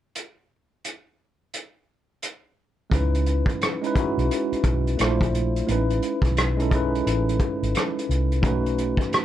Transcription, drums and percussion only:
0, 0, Header, 1, 2, 480
1, 0, Start_track
1, 0, Key_signature, 4, "minor"
1, 0, Tempo, 689655
1, 106, Time_signature, 4, 2, 24, 8
1, 6435, End_track
2, 0, Start_track
2, 0, Title_t, "Drums"
2, 106, Note_on_c, 9, 42, 47
2, 176, Note_off_c, 9, 42, 0
2, 588, Note_on_c, 9, 42, 48
2, 658, Note_off_c, 9, 42, 0
2, 1069, Note_on_c, 9, 42, 48
2, 1138, Note_off_c, 9, 42, 0
2, 1549, Note_on_c, 9, 42, 50
2, 1618, Note_off_c, 9, 42, 0
2, 2029, Note_on_c, 9, 36, 85
2, 2036, Note_on_c, 9, 42, 68
2, 2099, Note_off_c, 9, 36, 0
2, 2106, Note_off_c, 9, 42, 0
2, 2189, Note_on_c, 9, 42, 38
2, 2259, Note_off_c, 9, 42, 0
2, 2271, Note_on_c, 9, 42, 48
2, 2340, Note_off_c, 9, 42, 0
2, 2408, Note_on_c, 9, 36, 74
2, 2431, Note_on_c, 9, 42, 38
2, 2478, Note_off_c, 9, 36, 0
2, 2501, Note_off_c, 9, 42, 0
2, 2516, Note_on_c, 9, 42, 64
2, 2527, Note_on_c, 9, 37, 91
2, 2586, Note_off_c, 9, 42, 0
2, 2597, Note_off_c, 9, 37, 0
2, 2671, Note_on_c, 9, 42, 40
2, 2741, Note_off_c, 9, 42, 0
2, 2754, Note_on_c, 9, 36, 81
2, 2757, Note_on_c, 9, 42, 59
2, 2823, Note_off_c, 9, 36, 0
2, 2827, Note_off_c, 9, 42, 0
2, 2915, Note_on_c, 9, 42, 37
2, 2984, Note_off_c, 9, 42, 0
2, 3000, Note_on_c, 9, 42, 67
2, 3070, Note_off_c, 9, 42, 0
2, 3150, Note_on_c, 9, 42, 39
2, 3220, Note_off_c, 9, 42, 0
2, 3227, Note_on_c, 9, 42, 60
2, 3228, Note_on_c, 9, 36, 83
2, 3297, Note_off_c, 9, 42, 0
2, 3298, Note_off_c, 9, 36, 0
2, 3390, Note_on_c, 9, 42, 40
2, 3460, Note_off_c, 9, 42, 0
2, 3471, Note_on_c, 9, 42, 73
2, 3488, Note_on_c, 9, 37, 89
2, 3541, Note_off_c, 9, 42, 0
2, 3558, Note_off_c, 9, 37, 0
2, 3624, Note_on_c, 9, 36, 74
2, 3638, Note_on_c, 9, 42, 44
2, 3694, Note_off_c, 9, 36, 0
2, 3707, Note_off_c, 9, 42, 0
2, 3720, Note_on_c, 9, 42, 53
2, 3790, Note_off_c, 9, 42, 0
2, 3870, Note_on_c, 9, 42, 39
2, 3939, Note_off_c, 9, 42, 0
2, 3955, Note_on_c, 9, 42, 65
2, 4024, Note_off_c, 9, 42, 0
2, 4107, Note_on_c, 9, 42, 37
2, 4177, Note_off_c, 9, 42, 0
2, 4192, Note_on_c, 9, 42, 52
2, 4262, Note_off_c, 9, 42, 0
2, 4327, Note_on_c, 9, 36, 72
2, 4346, Note_on_c, 9, 42, 38
2, 4355, Note_on_c, 9, 37, 29
2, 4397, Note_off_c, 9, 36, 0
2, 4415, Note_off_c, 9, 42, 0
2, 4424, Note_off_c, 9, 37, 0
2, 4432, Note_on_c, 9, 42, 64
2, 4443, Note_on_c, 9, 37, 91
2, 4502, Note_off_c, 9, 42, 0
2, 4513, Note_off_c, 9, 37, 0
2, 4590, Note_on_c, 9, 42, 42
2, 4660, Note_off_c, 9, 42, 0
2, 4673, Note_on_c, 9, 36, 79
2, 4678, Note_on_c, 9, 42, 55
2, 4742, Note_off_c, 9, 36, 0
2, 4747, Note_off_c, 9, 42, 0
2, 4837, Note_on_c, 9, 42, 37
2, 4907, Note_off_c, 9, 42, 0
2, 4920, Note_on_c, 9, 42, 67
2, 4989, Note_off_c, 9, 42, 0
2, 5072, Note_on_c, 9, 42, 40
2, 5142, Note_off_c, 9, 42, 0
2, 5146, Note_on_c, 9, 42, 54
2, 5148, Note_on_c, 9, 36, 81
2, 5215, Note_off_c, 9, 42, 0
2, 5217, Note_off_c, 9, 36, 0
2, 5312, Note_on_c, 9, 42, 40
2, 5381, Note_off_c, 9, 42, 0
2, 5392, Note_on_c, 9, 42, 68
2, 5408, Note_on_c, 9, 37, 86
2, 5461, Note_off_c, 9, 42, 0
2, 5478, Note_off_c, 9, 37, 0
2, 5558, Note_on_c, 9, 42, 43
2, 5628, Note_off_c, 9, 42, 0
2, 5643, Note_on_c, 9, 42, 51
2, 5712, Note_off_c, 9, 42, 0
2, 5789, Note_on_c, 9, 42, 38
2, 5858, Note_off_c, 9, 42, 0
2, 5867, Note_on_c, 9, 36, 97
2, 5875, Note_on_c, 9, 42, 60
2, 5937, Note_off_c, 9, 36, 0
2, 5945, Note_off_c, 9, 42, 0
2, 6028, Note_on_c, 9, 42, 38
2, 6098, Note_off_c, 9, 42, 0
2, 6113, Note_on_c, 9, 42, 51
2, 6182, Note_off_c, 9, 42, 0
2, 6246, Note_on_c, 9, 36, 70
2, 6269, Note_on_c, 9, 42, 39
2, 6278, Note_on_c, 9, 37, 29
2, 6315, Note_off_c, 9, 36, 0
2, 6338, Note_off_c, 9, 42, 0
2, 6348, Note_off_c, 9, 37, 0
2, 6352, Note_on_c, 9, 42, 66
2, 6364, Note_on_c, 9, 37, 92
2, 6422, Note_off_c, 9, 42, 0
2, 6433, Note_off_c, 9, 37, 0
2, 6435, End_track
0, 0, End_of_file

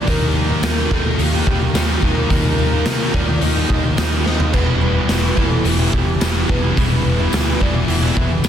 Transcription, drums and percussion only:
0, 0, Header, 1, 2, 480
1, 0, Start_track
1, 0, Tempo, 557621
1, 66, Time_signature, 4, 2, 24, 8
1, 7304, End_track
2, 0, Start_track
2, 0, Title_t, "Drums"
2, 63, Note_on_c, 9, 46, 55
2, 65, Note_on_c, 9, 36, 98
2, 149, Note_off_c, 9, 46, 0
2, 151, Note_off_c, 9, 36, 0
2, 542, Note_on_c, 9, 54, 109
2, 547, Note_on_c, 9, 38, 121
2, 547, Note_on_c, 9, 46, 61
2, 628, Note_off_c, 9, 54, 0
2, 633, Note_off_c, 9, 46, 0
2, 634, Note_off_c, 9, 38, 0
2, 785, Note_on_c, 9, 36, 89
2, 871, Note_off_c, 9, 36, 0
2, 1026, Note_on_c, 9, 46, 59
2, 1112, Note_off_c, 9, 46, 0
2, 1265, Note_on_c, 9, 36, 89
2, 1352, Note_off_c, 9, 36, 0
2, 1506, Note_on_c, 9, 46, 54
2, 1506, Note_on_c, 9, 54, 102
2, 1507, Note_on_c, 9, 38, 106
2, 1592, Note_off_c, 9, 46, 0
2, 1592, Note_off_c, 9, 54, 0
2, 1593, Note_off_c, 9, 38, 0
2, 1743, Note_on_c, 9, 36, 84
2, 1829, Note_off_c, 9, 36, 0
2, 1983, Note_on_c, 9, 36, 108
2, 1985, Note_on_c, 9, 46, 52
2, 2069, Note_off_c, 9, 36, 0
2, 2071, Note_off_c, 9, 46, 0
2, 2459, Note_on_c, 9, 54, 85
2, 2460, Note_on_c, 9, 38, 112
2, 2460, Note_on_c, 9, 46, 63
2, 2545, Note_off_c, 9, 54, 0
2, 2546, Note_off_c, 9, 46, 0
2, 2547, Note_off_c, 9, 38, 0
2, 2704, Note_on_c, 9, 36, 83
2, 2790, Note_off_c, 9, 36, 0
2, 2938, Note_on_c, 9, 46, 66
2, 3024, Note_off_c, 9, 46, 0
2, 3184, Note_on_c, 9, 36, 92
2, 3271, Note_off_c, 9, 36, 0
2, 3426, Note_on_c, 9, 46, 59
2, 3426, Note_on_c, 9, 54, 88
2, 3427, Note_on_c, 9, 38, 118
2, 3512, Note_off_c, 9, 46, 0
2, 3512, Note_off_c, 9, 54, 0
2, 3513, Note_off_c, 9, 38, 0
2, 3667, Note_on_c, 9, 38, 68
2, 3753, Note_off_c, 9, 38, 0
2, 3788, Note_on_c, 9, 43, 90
2, 3874, Note_off_c, 9, 43, 0
2, 3903, Note_on_c, 9, 49, 87
2, 3906, Note_on_c, 9, 36, 101
2, 3989, Note_off_c, 9, 49, 0
2, 3992, Note_off_c, 9, 36, 0
2, 4381, Note_on_c, 9, 46, 62
2, 4382, Note_on_c, 9, 38, 110
2, 4385, Note_on_c, 9, 54, 97
2, 4467, Note_off_c, 9, 46, 0
2, 4468, Note_off_c, 9, 38, 0
2, 4471, Note_off_c, 9, 54, 0
2, 4625, Note_on_c, 9, 36, 77
2, 4711, Note_off_c, 9, 36, 0
2, 4863, Note_on_c, 9, 46, 65
2, 4949, Note_off_c, 9, 46, 0
2, 5107, Note_on_c, 9, 36, 88
2, 5194, Note_off_c, 9, 36, 0
2, 5346, Note_on_c, 9, 54, 98
2, 5349, Note_on_c, 9, 46, 58
2, 5350, Note_on_c, 9, 38, 115
2, 5433, Note_off_c, 9, 54, 0
2, 5436, Note_off_c, 9, 38, 0
2, 5436, Note_off_c, 9, 46, 0
2, 5590, Note_on_c, 9, 36, 97
2, 5676, Note_off_c, 9, 36, 0
2, 5831, Note_on_c, 9, 36, 105
2, 5833, Note_on_c, 9, 46, 57
2, 5917, Note_off_c, 9, 36, 0
2, 5919, Note_off_c, 9, 46, 0
2, 6307, Note_on_c, 9, 54, 100
2, 6318, Note_on_c, 9, 46, 59
2, 6319, Note_on_c, 9, 38, 106
2, 6393, Note_off_c, 9, 54, 0
2, 6404, Note_off_c, 9, 46, 0
2, 6405, Note_off_c, 9, 38, 0
2, 6553, Note_on_c, 9, 36, 82
2, 6639, Note_off_c, 9, 36, 0
2, 6797, Note_on_c, 9, 46, 60
2, 6884, Note_off_c, 9, 46, 0
2, 7031, Note_on_c, 9, 36, 93
2, 7117, Note_off_c, 9, 36, 0
2, 7264, Note_on_c, 9, 54, 110
2, 7270, Note_on_c, 9, 46, 57
2, 7271, Note_on_c, 9, 38, 112
2, 7304, Note_off_c, 9, 38, 0
2, 7304, Note_off_c, 9, 46, 0
2, 7304, Note_off_c, 9, 54, 0
2, 7304, End_track
0, 0, End_of_file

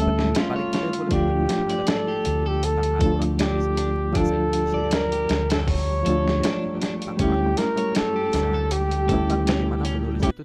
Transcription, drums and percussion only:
0, 0, Header, 1, 2, 480
1, 0, Start_track
1, 0, Key_signature, -1, "minor"
1, 0, Tempo, 759494
1, 706, Time_signature, 4, 2, 24, 8
1, 6515, End_track
2, 0, Start_track
2, 0, Title_t, "Drums"
2, 118, Note_on_c, 9, 38, 51
2, 181, Note_off_c, 9, 38, 0
2, 219, Note_on_c, 9, 42, 88
2, 229, Note_on_c, 9, 38, 113
2, 282, Note_off_c, 9, 42, 0
2, 292, Note_off_c, 9, 38, 0
2, 461, Note_on_c, 9, 42, 68
2, 470, Note_on_c, 9, 38, 53
2, 524, Note_off_c, 9, 42, 0
2, 533, Note_off_c, 9, 38, 0
2, 589, Note_on_c, 9, 42, 44
2, 653, Note_off_c, 9, 42, 0
2, 699, Note_on_c, 9, 42, 83
2, 701, Note_on_c, 9, 36, 103
2, 763, Note_off_c, 9, 42, 0
2, 765, Note_off_c, 9, 36, 0
2, 942, Note_on_c, 9, 42, 69
2, 952, Note_on_c, 9, 38, 49
2, 1005, Note_off_c, 9, 42, 0
2, 1015, Note_off_c, 9, 38, 0
2, 1071, Note_on_c, 9, 42, 44
2, 1135, Note_off_c, 9, 42, 0
2, 1180, Note_on_c, 9, 42, 83
2, 1190, Note_on_c, 9, 38, 114
2, 1243, Note_off_c, 9, 42, 0
2, 1253, Note_off_c, 9, 38, 0
2, 1421, Note_on_c, 9, 42, 69
2, 1484, Note_off_c, 9, 42, 0
2, 1662, Note_on_c, 9, 42, 83
2, 1725, Note_off_c, 9, 42, 0
2, 1790, Note_on_c, 9, 42, 39
2, 1853, Note_off_c, 9, 42, 0
2, 1900, Note_on_c, 9, 42, 66
2, 1903, Note_on_c, 9, 36, 96
2, 1963, Note_off_c, 9, 42, 0
2, 1966, Note_off_c, 9, 36, 0
2, 2033, Note_on_c, 9, 42, 42
2, 2096, Note_off_c, 9, 42, 0
2, 2143, Note_on_c, 9, 42, 90
2, 2152, Note_on_c, 9, 38, 119
2, 2206, Note_off_c, 9, 42, 0
2, 2215, Note_off_c, 9, 38, 0
2, 2385, Note_on_c, 9, 42, 68
2, 2448, Note_off_c, 9, 42, 0
2, 2623, Note_on_c, 9, 42, 86
2, 2624, Note_on_c, 9, 36, 108
2, 2686, Note_off_c, 9, 42, 0
2, 2687, Note_off_c, 9, 36, 0
2, 2863, Note_on_c, 9, 42, 70
2, 2927, Note_off_c, 9, 42, 0
2, 3104, Note_on_c, 9, 42, 94
2, 3114, Note_on_c, 9, 38, 117
2, 3167, Note_off_c, 9, 42, 0
2, 3177, Note_off_c, 9, 38, 0
2, 3236, Note_on_c, 9, 42, 44
2, 3299, Note_off_c, 9, 42, 0
2, 3344, Note_on_c, 9, 42, 73
2, 3354, Note_on_c, 9, 38, 107
2, 3407, Note_off_c, 9, 42, 0
2, 3417, Note_off_c, 9, 38, 0
2, 3476, Note_on_c, 9, 42, 77
2, 3486, Note_on_c, 9, 38, 111
2, 3540, Note_off_c, 9, 42, 0
2, 3549, Note_off_c, 9, 38, 0
2, 3587, Note_on_c, 9, 36, 107
2, 3588, Note_on_c, 9, 46, 83
2, 3650, Note_off_c, 9, 36, 0
2, 3651, Note_off_c, 9, 46, 0
2, 3829, Note_on_c, 9, 42, 69
2, 3892, Note_off_c, 9, 42, 0
2, 3966, Note_on_c, 9, 38, 52
2, 4030, Note_off_c, 9, 38, 0
2, 4067, Note_on_c, 9, 42, 94
2, 4076, Note_on_c, 9, 38, 116
2, 4130, Note_off_c, 9, 42, 0
2, 4140, Note_off_c, 9, 38, 0
2, 4308, Note_on_c, 9, 42, 66
2, 4317, Note_on_c, 9, 38, 54
2, 4371, Note_off_c, 9, 42, 0
2, 4380, Note_off_c, 9, 38, 0
2, 4436, Note_on_c, 9, 42, 47
2, 4499, Note_off_c, 9, 42, 0
2, 4545, Note_on_c, 9, 42, 91
2, 4546, Note_on_c, 9, 36, 111
2, 4608, Note_off_c, 9, 42, 0
2, 4609, Note_off_c, 9, 36, 0
2, 4785, Note_on_c, 9, 42, 70
2, 4795, Note_on_c, 9, 38, 44
2, 4849, Note_off_c, 9, 42, 0
2, 4858, Note_off_c, 9, 38, 0
2, 4913, Note_on_c, 9, 42, 45
2, 4977, Note_off_c, 9, 42, 0
2, 5023, Note_on_c, 9, 42, 85
2, 5033, Note_on_c, 9, 38, 120
2, 5086, Note_off_c, 9, 42, 0
2, 5096, Note_off_c, 9, 38, 0
2, 5265, Note_on_c, 9, 42, 68
2, 5275, Note_on_c, 9, 38, 44
2, 5328, Note_off_c, 9, 42, 0
2, 5338, Note_off_c, 9, 38, 0
2, 5505, Note_on_c, 9, 42, 85
2, 5568, Note_off_c, 9, 42, 0
2, 5634, Note_on_c, 9, 42, 39
2, 5697, Note_off_c, 9, 42, 0
2, 5745, Note_on_c, 9, 36, 96
2, 5746, Note_on_c, 9, 42, 72
2, 5808, Note_off_c, 9, 36, 0
2, 5809, Note_off_c, 9, 42, 0
2, 5876, Note_on_c, 9, 42, 42
2, 5939, Note_off_c, 9, 42, 0
2, 5986, Note_on_c, 9, 42, 90
2, 5995, Note_on_c, 9, 38, 123
2, 6049, Note_off_c, 9, 42, 0
2, 6058, Note_off_c, 9, 38, 0
2, 6224, Note_on_c, 9, 42, 69
2, 6287, Note_off_c, 9, 42, 0
2, 6463, Note_on_c, 9, 36, 105
2, 6465, Note_on_c, 9, 42, 94
2, 6515, Note_off_c, 9, 36, 0
2, 6515, Note_off_c, 9, 42, 0
2, 6515, End_track
0, 0, End_of_file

